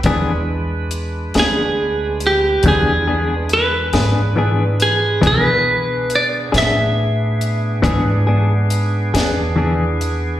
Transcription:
<<
  \new Staff \with { instrumentName = "Clean electric guitar" } { \time 12/8 \key e \phrygian \tempo 4. = 46 r4. gis'4 g'8 gis'4 b'4. gis'8 | b'4 d''8 e''1~ e''8 | }
  \new Staff \with { instrumentName = "Clean electric guitar" } { \time 12/8 \key e \phrygian <e b d' gis'>8 r4 <b d' gis'>8 r4 <e b d' gis'>8 <b d' gis'>8 r8 <b d' gis'>8 <e b d' gis'>8 r8 | <e b d' gis'>8 r4 <b d' gis'>8 r4 <e b d' gis'>8 <b d' gis'>8 r8 <b d' gis'>8 <e b d' gis'>8 r8 | }
  \new Staff \with { instrumentName = "Tonewheel organ" } { \time 12/8 \key e \phrygian <gis d' b'>1. | <b d' gis'>1. | }
  \new Staff \with { instrumentName = "Upright bass" } { \clef bass \time 12/8 \key e \phrygian e,4. d,4. e,4. gis,4. | b,4. a,4. gis,4. e,4. | }
  \new DrumStaff \with { instrumentName = "Drums" } \drummode { \time 12/8 <hh bd>4 hh8 <hh sn>4 hh8 <hh bd>4 hh8 <hh sn>4 hh8 | <hh bd>4 hh8 <hh sn>4 hh8 <hh bd>4 hh8 <hh sn>4 hh8 | }
>>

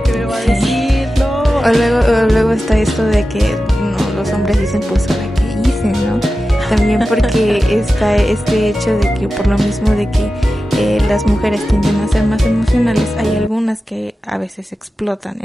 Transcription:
<<
  \new Staff \with { instrumentName = "Clean electric guitar" } { \time 4/4 \key b \lydian \tempo 4 = 107 cis''8. eis''4 dis''16 dis''8 b'8 b'8 ais'8~ | ais'8 ais'4 dis''8 cis''8 ais'4 dis''8 | cis''2 ais'8 b'8 dis''8 cis''8 | eis''8 dis''4 cis''8 b'8 b'8 dis''8 cis''8 |
eis''8 dis''4 cis''8 dis''8 b'8 b'8 ais'8~ | ais'8 ais'4 dis''8 cis''8 b'4 dis''8 | }
  \new Staff \with { instrumentName = "Reed electric piano" } { \time 4/4 \key b \lydian <cis' dis' fis' ais'>1 | <cis' eis' fis' ais'>2.~ <cis' eis' fis' ais'>8 <cis' eis' gis' ais'>8~ | <cis' eis' gis' ais'>2.~ <cis' eis' gis' ais'>8 r8 | <cis' dis' fis' ais'>1 |
<cis' dis' fis' ais'>2~ <cis' dis' fis' ais'>8 <cis' dis' fis' gis'>4. | <cis' eis' fis' ais''>2.~ <cis' eis' fis' ais''>8 <cis' eis' gis' ais'>8 | }
  \new Staff \with { instrumentName = "Clean electric guitar" } { \time 4/4 \key b \lydian <b, b dis' ais'>8 b8 dis'8 b8 dis'8 ais'8 dis'8 ais'8 | dis8 cis'8 dis'8 cis'8 dis'8 ais'8 dis'8 fis8 | fis8 cis'8 eis'8 cis'8 eis'8 ais'8 eis'8 gis'16 ais'16 | b,8 b8 dis'8 b8 dis'8 ais'8 dis'8 ais'8 |
b,8 b8 dis'8 b8 dis'8 ais'8 dis'8 ais'8 | dis8 cis'8 dis'8 cis'8 dis'4 dis'8 fis8 | }
  \new Staff \with { instrumentName = "Fingered electric bass" } { \clef bass \time 4/4 \key b \lydian b,,8 r16 b,,8. ais,,8 fis,,8 fis,,8 ais,,8 cis,8 | dis,8 r16 dis,8. cis,8 ais,,8 ais,,8 cis,8 fis,,8 | fis,,8 r16 fis,,8. gis,,8 r16 eis,,16 eis,,16 gis,,16 r16 b,,16 gis,,16 ais,,16 | r8. b,,8. ais,,8 fis,,8 fis,,8 b,,8 ais,,8 |
b,,8 r16 b,,8. ais,,8 fis,,8 fis,,8 ais,,8 cis,8 | dis,8 r16 dis,8. cis,8 ais,,8 ais,,8 dis,8 fis,,8 | }
  \new DrumStaff \with { instrumentName = "Drums" } \drummode { \time 4/4 <hh bd>8 hh16 bd16 <hh sn>8 <hh bd sn>8 <hh bd>8 <hh bd>8 <hh sn>8 <hh bd>8 | <hh bd>8 hh16 bd16 <hh sn>8 <hh bd>8 <hh bd>8 <hh bd>8 <hh sn>8 hh8 | <hh bd>8 hh16 bd16 <hh sn>8 <hh bd>8 <hh bd>8 hh8 <hh sn>8 <hh bd>8 | <hh bd>8 hh16 bd16 <hh sn>8 <hh bd sn>8 <hh bd>8 <hh bd>8 <hh sn>8 hh8 |
<hh bd>8 hh16 bd16 <hh sn>8 <hh bd>8 <hh bd>8 <hh bd>8 <hh sn>8 <hh bd>8 | <hh bd>8 hh16 bd16 <hh sn>8 <hh bd sn>8 <hh bd>8 <hh bd>8 <hh sn>8 hh8 | }
>>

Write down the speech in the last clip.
¿Qué me va a decir? No. O luego, luego está esto de que no, los hombres dicen, pues ahora qué hice, ¿no? También porque está este hecho de que por lo mismo de que eh, las mujeres tienden a ser más emocionales, hay algunas que a veces explotan.